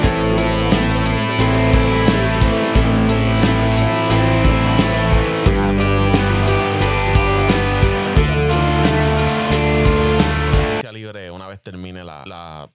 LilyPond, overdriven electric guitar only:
\new Staff \with { instrumentName = "Overdriven electric guitar" } { \time 4/4 \key a \minor \tempo 4 = 89 a,8 e'8 a8 e'8 c'8 e'8 a8 e8 | a,8 e'8 a8 e'8 c'8 e'8 a8 e8 | g,8 g'8 b8 g'8 d'8 g'8 b8 g8 | d8 f'8 a8 f'8 d'8 f'8 a8 d8 | }